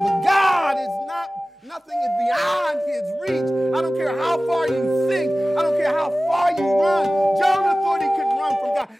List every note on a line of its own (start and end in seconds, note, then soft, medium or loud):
0.00 1.44 G3 soft
0.00 0.98 D4 soft
0.00 1.44 G4 soft
0.00 1.44 G5 medium
0.07 1.92 A#4 soft
0.52 2.37 D5 soft
1.91 2.38 F5 medium
2.36 3.24 D5 medium
3.24 4.66 C3 medium
3.24 3.31 D5 medium
3.30 4.26 C5 medium
4.25 4.73 A#4 medium
4.68 7.52 C3 soft
4.68 5.19 C5 medium
5.17 6.14 D5 medium
6.12 6.59 F5 medium
6.57 8.82 G3 medium
6.57 8.82 G5 medium
7.04 8.82 D4 soft
7.54 8.82 G4 soft
8.00 8.82 A#4 soft
8.50 8.82 D5 soft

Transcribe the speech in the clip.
But God is not, nothing is beyond his reach. I don't care how far you sink. I don't care how far you run. Jonah thought he could run from God.